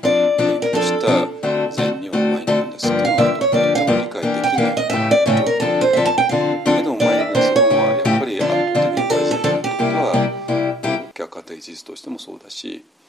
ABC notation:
X:1
M:4/4
L:1/16
Q:"Swing" 1/4=172
K:Dm
V:1 name="Steel-string acoustic guitar"
d6 B2 A4 z4 | z16 | z2 f2 e2 ^c2 d2 f2 z4 | z2 g2 f2 _e2 =e2 d2 ^c2 B2 |
A2 c2 (3e2 a2 g2 f6 z2 | d2 e2 c2 ^c6 z4 | F6 G2 A2 A2 A2 G2- | G8- G2 z6 |]
V:2 name="Steel-string acoustic guitar"
[F,CDA]2 z2 [F,CDA] z3 [F,CDA]2 z2 [F,CDA] z3 | [D,A,C^FA]2 z2 [D,A,CFA] z3 [D,A,CFA]2 z2 [D,A,CFA] z3 | [G,,D,F,B,DG]2 z2 [G,,D,F,B,DG] z3 [G,,D,F,B,DG]2 z2 [G,,D,F,B,DG] z3 | [E,B,DG]2 z2 [E,B,DG] z3 [A,,^C,E,A,^CG]2 z2 [A,,C,E,A,CG] z3 |
[D,F,CDA]2 z2 [D,F,CDA] z3 [D,F,CDA]2 z2 [D,F,CDA] z3 | [E,B,DG]2 z2 [E,B,DG] z3 [A,,^C,E,A,^CG]2 z2 [A,,C,E,A,CG] z3 | [D,F,CDA]2 z2 [D,F,CDA] z3 [D,F,CDA]2 z2 [D,F,CDA] z3 | [C,G,B,EG]2 z2 [C,G,B,EG] z3 [C,G,B,EG]2 z2 [C,G,B,EG] z3 |]